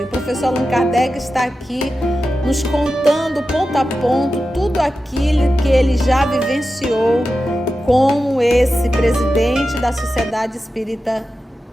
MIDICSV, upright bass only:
0, 0, Header, 1, 2, 480
1, 0, Start_track
1, 0, Key_signature, -3, "minor"
1, 0, Tempo, 418410
1, 640, Time_signature, 4, 2, 24, 8
1, 11833, End_track
2, 0, Start_track
2, 0, Title_t, "Upright bass"
2, 0, Program_c, 0, 32
2, 151, Note_on_c, 0, 41, 99
2, 1287, Note_off_c, 0, 41, 0
2, 1351, Note_on_c, 0, 36, 91
2, 1802, Note_off_c, 0, 36, 0
2, 1835, Note_on_c, 0, 34, 76
2, 2061, Note_off_c, 0, 34, 0
2, 2072, Note_on_c, 0, 36, 87
2, 3208, Note_off_c, 0, 36, 0
2, 3275, Note_on_c, 0, 43, 81
2, 3954, Note_off_c, 0, 43, 0
2, 3994, Note_on_c, 0, 41, 95
2, 5129, Note_off_c, 0, 41, 0
2, 5200, Note_on_c, 0, 36, 89
2, 5648, Note_off_c, 0, 36, 0
2, 5683, Note_on_c, 0, 34, 74
2, 5907, Note_off_c, 0, 34, 0
2, 5916, Note_on_c, 0, 36, 103
2, 7050, Note_off_c, 0, 36, 0
2, 7123, Note_on_c, 0, 43, 92
2, 7798, Note_off_c, 0, 43, 0
2, 7837, Note_on_c, 0, 41, 100
2, 8970, Note_off_c, 0, 41, 0
2, 9038, Note_on_c, 0, 44, 92
2, 9714, Note_off_c, 0, 44, 0
2, 9758, Note_on_c, 0, 36, 88
2, 10891, Note_off_c, 0, 36, 0
2, 10959, Note_on_c, 0, 36, 82
2, 11635, Note_off_c, 0, 36, 0
2, 11678, Note_on_c, 0, 41, 97
2, 11833, Note_off_c, 0, 41, 0
2, 11833, End_track
0, 0, End_of_file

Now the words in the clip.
E o professor Allan Kardec está aqui nos contando ponto a ponto tudo aquilo que ele já vivenciou como esse presidente da Sociedade Espírita